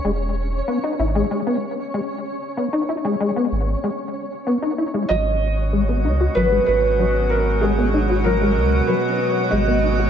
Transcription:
<<
  \new Staff \with { instrumentName = "Felt piano" } { \time 4/4 \key gis \minor \tempo 4 = 95 r1 | r1 | dis''2 b'8 b'4 ais'8 | gis'4 ais'4 b'4 dis''8. r16 | }
  \new Staff \with { instrumentName = "Synth texture" } { \time 4/4 \key gis \minor <cis' cis''>1~ | <cis' cis''>1 | <cis' cis''>1~ | <cis' cis''>1 | }
  \new Staff \with { instrumentName = "Acid bass" } { \time 4/4 \key gis \minor gis16 r8. b16 dis'16 e'16 gis16 gis16 b16 r8 gis16 r8. | b16 dis'16 e'16 gis16 gis16 b16 r8 gis16 r8. b16 dis'16 e'16 gis16 | fis16 r8. gis16 b16 dis'16 fis'16 fis16 gis16 r8 fis16 r8. | gis16 b16 dis'16 fis'16 fis16 gis16 r8 fis16 r8. gis16 b16 dis'16 fis'16 | }
  \new Staff \with { instrumentName = "Ambient pad" } { \clef bass \time 4/4 \key gis \minor r1 | r1 | <b, fis gis b fis'>1~ | <b, fis gis b fis'>1 | }
  \new Staff \with { instrumentName = "Sub bass" } { \clef bass \time 4/4 \key gis \minor e,,4 r8 gis,,8 r2 | r4. gis,,8 r2 | gis,,4. cis,8 gis,,8 gis,,4.~ | gis,,4. cis,8 r4 gis,,4 | }
>>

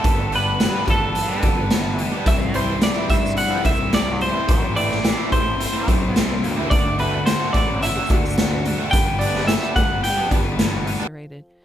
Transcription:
<<
  \new Staff \with { instrumentName = "Clean electric guitar" } { \time 4/4 \key g \major \tempo 4 = 108 a'8 b'4 a'2 r8 | e''8 c''8 d''8 e''8 fis''8 e''8 d''8 c''8~ | c''8 d''4 c''2 r8 | d''8 b'8 c''8 d''8 e''8 r4. |
g''8 d''8 e''8 fis''8 g''8 r4. | }
  \new Staff \with { instrumentName = "Distorted electric guitar" } { \time 4/4 \key g \major <g b d' b'>16 <b d' b'>16 <g b d' b'>16 <b d' b'>16 <g b d' b'>8 <g b d' b'>16 <b d' b'>8. <g b d' b'>16 <b d' b'>16 <g b d' b'>8 <g b d' b'>16 <b d' b'>16 | <c e g c' e' c''>16 <g c' e' c''>16 <g c' e' c''>16 <g c' e' c''>16 <c e g c' e' c''>8 <g c' e' c''>16 <g c' e' c''>8. <g c' e' c''>16 <g c' e' c''>16 <c e g c' e' c''>8 <g c' e' c''>16 <g c' e' c''>16 | <a, a c' e' c''>16 <c' e' c''>16 <a c' e' c''>16 <c' e' c''>16 <a, a c' e' c''>8 <a c' e' c''>16 <c' e' c''>8. <a c' e' c''>16 <c' e' c''>16 <a, a c' e' c''>8 <a c' e' c''>16 <c' e' c''>16 | <d d' fis' a'>16 <d' fis' a'>16 <d d' fis' a'>16 <d' fis' a'>16 <d d' a'>8 <d d' fis' a'>16 <d' fis' a'>8. <d d' fis' a'>16 <d' fis' a'>16 <d d' fis' a'>8 <d d' fis' a'>16 <d' fis' a'>16 |
<g b d' b'>16 <b d' b'>16 <g b d' b'>16 <b d' b'>16 <g b d' b'>8 <g b d' b'>16 <b d' b'>8. <g b d' b'>16 <b d' b'>16 <g b d' b'>8 <g b d' b'>16 <b d' b'>16 | }
  \new Staff \with { instrumentName = "Overdriven electric guitar" } { \time 4/4 \key g \major r8 <g b d' g'>16 r8 <g b d' g'>16 r8. <g b d' g'>16 r4 r16 <g b d' g'>16 | r8 <e g c' e'>16 r8 <e g c' e'>16 r8. <e g c' e'>16 r4 r16 <e g c' e'>16 | r8 <e a c' e'>16 r8 <e a c' e'>16 r8. <e a c' e'>16 r4 r16 <e a c' e'>16 | r8 <d a c' fis'>16 r8 <d a c' fis'>16 r8. <d a c' fis'>16 r4 r16 <d a c' fis'>16 |
r8 <g b d' g'>16 r8 <g b d' g'>16 r8. <g b d' g'>16 r4 r16 <g b d' g'>16 | }
  \new Staff \with { instrumentName = "Picked electric bass" } { \clef bass \time 4/4 \key g \major g,,4. g,,8 r8 g,,4. | c,4. g,4 c,4. | a,,4. a,,8 r8 b,,8 c,8 d,8 | d,4. a,,4 d,4. |
g,,4. g,,8 r8 g,,4. | }
  \new DrumStaff \with { instrumentName = "Drums" } \drummode { \time 4/4 <hh bd>8 hh8 <hh sn>8 <hh bd>8 hh8 <hh bd>8 <hh sn>8 hh8 | <hh bd>8 hh8 <hh sn>8 <hh bd>8 hh8 <hh bd>8 <hh sn>8 hh8 | <hh bd>8 hh16 sn16 <hh sn>8 <hh bd>8 hh8 <hh bd>8 <hh sn>8 hh8 | <hh bd>8 hh8 <hh sn>8 <hh bd>8 hh8 <hh bd>8 <hh sn>8 hh8 |
<hh bd>8 hh16 sn16 <hh sn>8 <hh bd>8 hh8 <hh bd>8 <hh sn>8 hh8 | }
>>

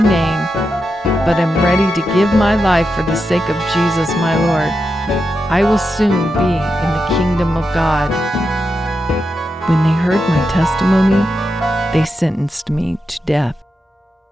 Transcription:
<<
  \new Staff \with { instrumentName = "Violin section" } { \time 4/4 \key fis \minor \tempo 4 = 120 r2 r8 a''8 cis'''4 | \key a \major r1 | r1 | r1 |
r1 | r1 | }
  \new Staff \with { instrumentName = "Bandoneon" } { \time 4/4 \key fis \minor << { gis''4 fis''8 e''4 cis''8 e''4 | \key a \major a''4 gis''4 fis''8 e''8 gis''4 | cis'''4 b''4 a''8 d''8 fis''4 | b''8 d''8 fis''4 b''8 d''8 fis''4 |
b''8. fis''8. gis''4 cis''8 e''4 | a''4 gis''4 fis''8 d''8 fis''4 | } \\ { <cis'' e''>4. <a' cis''>4. <a' cis''>4 | <cis'' e''>4 <cis'' e''>4 <a' cis''>4 <cis'' e''>4 | <gis'' a''>4 gis''4 cis''4 <a' cis''>4 | d''4 <a' d''>4 d''4 <a' d''>4 |
<fis'' gis''>8. b'8. b'4. <gis' b'>4 | <cis'' e''>4 <b' cis''>4 <b' cis''>4 <b' cis''>4 | } >> }
  \new Staff \with { instrumentName = "Bandoneon" } { \time 4/4 \key fis \minor <a e' fis'>8 r8 <a e' fis'>8 r8 <a e' fis'>8 r8 <a e' fis'>8 r8 | \key a \major <cis' e' a'>8 <cis' e' a'>4. <cis' e' a'>2 | <a fis' gis'>8 <gis a fis'>4. <a fis' gis''>2 | <b d' a'>8 <b d' a'>4. <b d' a'>2 |
<gis e' fis'>8 <gis e' fis'>4. <gis e' fis'>2 | <b cis' a'>8 <b cis' a'>4. <b cis' a'>2 | }
  \new Staff \with { instrumentName = "Nylon-string guitar" } { \time 4/4 \key fis \minor <cis e a cis' fis'>8 r8 <cis e a cis' fis'>8 r8 <cis e a cis' fis'>8 r8 <cis e a cis' fis'>8 r8 | \key a \major <e a cis' e'>8 <e a cis' e'>8 r4 <e a cis' e'>8 r4. | <cis fis a cis' gis'>8 <cis fis a cis' gis'>8 r4 <cis fis a cis' gis'>8 r4. | <b, d a b fis'>8 <b, d a b fis'>8 r4 <b, d a b fis'>8 r4. |
<b, e gis b fis'>8 <b, e gis b fis'>8 r4 <b, e gis b fis'>8 r4. | <e b cis' e'>8 <e b cis' e'>8 r4 <e b cis' e'>8 r4. | }
  \new Staff \with { instrumentName = "Upright bass" } { \clef bass \time 4/4 \key fis \minor fis,,8 r8 cis,8 r8 fis,,8 r8 cis,8 r8 | \key a \major a,,8 e,,4. a,,2 | fis,,8 cis,4. fis,,2 | fis,,8 fis,,4. fis,,2 |
e,8 b,,4. e,2 | a,,8 e,,4. a,,2 | }
>>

